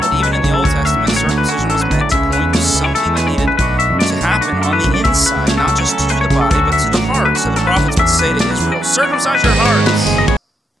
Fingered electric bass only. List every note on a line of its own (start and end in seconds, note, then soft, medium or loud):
0.12 0.39 C#2 medium
0.44 0.53 C#3 medium
0.65 0.95 D2 medium
0.95 1.22 A1 medium
1.27 1.45 D2 medium
1.59 1.86 A1 medium
1.91 2.00 D3 medium
2.12 2.43 C#2 loud
2.43 2.70 E2 medium
2.74 2.92 C#2 medium
3.06 3.32 E2 medium
3.37 3.46 C#2 medium
3.58 3.92 B1 medium
3.90 4.17 F#2 medium
4.21 4.39 B1 medium
4.52 4.79 F#2 medium
4.84 4.93 C2 medium
5.05 5.23 C#2 medium
5.36 5.63 C#2 medium
5.67 5.85 C#2 medium
5.99 6.26 C#2 medium
6.30 6.39 C#3 medium
6.51 6.84 D2 medium
6.84 7.10 A1 medium
7.14 7.32 D2 medium
7.45 7.72 A1 medium
7.77 7.86 D3 medium
7.97 8.28 E2 loud
8.28 8.55 B1 medium
8.59 8.69 E2 medium
9.44 9.53 G#1 loud
9.65 10.00 G#2 loud
10.06 10.24 F#1 loud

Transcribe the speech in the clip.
That even in the Old Testament, circumcision was meant to point to something that needed to happen on the inside, not just to the body, but to the heart. So the prophets would say to Israel, Circumcise your hearts.